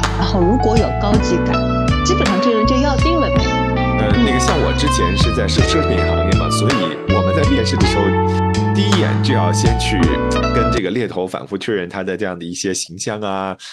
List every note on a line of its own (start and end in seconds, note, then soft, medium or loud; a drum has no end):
0.00 0.74 G#1 medium
0.00 1.09 F#3 medium
0.00 1.10 E4 medium
0.00 0.36 A4 medium
0.00 1.13 A4 medium
0.00 0.40 G#5 medium
0.00 closed hi-hat medium
0.04 clap loud
0.42 0.58 G#5 medium
0.60 0.77 F#5 medium
0.76 1.10 A#1 medium
0.76 1.13 E5 medium
0.76 kick medium
0.76 closed hi-hat medium
1.12 1.85 B1 loud
1.12 3.31 B2 medium
1.12 3.33 A3 medium
1.12 kick loud
1.12 closed hi-hat medium
1.17 3.34 D4 medium
1.17 3.35 B4 medium
1.54 1.87 E5 loud
1.88 2.22 D2 medium
1.88 2.28 D5 medium
1.88 kick loud
1.88 closed hi-hat medium
2.26 2.97 C#5 loud
2.26 clap loud
2.26 closed hi-hat medium
2.64 3.33 B1 medium
2.98 3.39 C#5 medium
2.98 kick medium
2.98 closed hi-hat medium
3.34 4.07 B1 loud
3.34 5.54 B2 medium
3.34 5.55 A3 medium
3.34 kick loud
3.39 5.57 C4 medium
3.39 5.56 D#4 medium
3.39 3.72 A4 loud
3.76 4.13 G4 medium
4.10 5.18 C2 medium
4.10 4.50 F#4 medium
4.10 kick medium
4.49 4.77 B4 medium
4.49 clap loud
4.80 4.86 B4 medium
4.87 5.20 C5 medium
5.21 5.55 D#2 medium
5.21 5.33 D#5 medium
5.21 kick medium
5.56 6.29 E2 medium
5.56 7.75 E3 medium
5.56 7.77 D4 medium
5.56 kick loud
5.56 closed hi-hat medium
5.61 7.78 F#4 medium
5.61 7.79 A4 medium
5.61 5.97 E5 loud
5.98 6.31 E5 medium
6.32 6.66 A2 medium
6.32 6.72 D5 medium
6.32 kick loud
6.32 closed hi-hat medium
6.70 6.82 C#5 medium
6.70 muted fingered electric bass stroke soft
6.70 clap loud
6.70 closed hi-hat medium
7.08 7.78 F#2 medium
7.08 7.46 C#5 medium
7.43 7.83 B4 medium
7.43 kick medium
7.43 closed hi-hat medium
7.77 8.51 F#2 medium
7.77 9.97 F#3 medium
7.77 9.99 E4 medium
7.77 kick loud
7.77 closed hi-hat medium
7.83 9.27 A4 medium
7.83 10.01 A4 medium
7.83 10.00 G#5 medium
8.54 9.63 G#2 medium
8.54 closed hi-hat medium
8.92 clap loud
8.92 closed hi-hat medium
9.30 9.64 A5 medium
9.65 9.99 A#1 medium
9.65 10.01 F#5 medium
9.65 kick medium
9.65 closed hi-hat medium
10.00 10.74 B1 medium
10.00 10.78 B2 medium
10.00 10.78 A3 medium
10.00 kick loud
10.00 closed hi-hat medium
10.05 10.11 C#4 medium
10.05 10.78 B4 medium
10.12 10.78 D4 medium
10.36 10.41 D#5 medium
10.43 10.76 E5 loud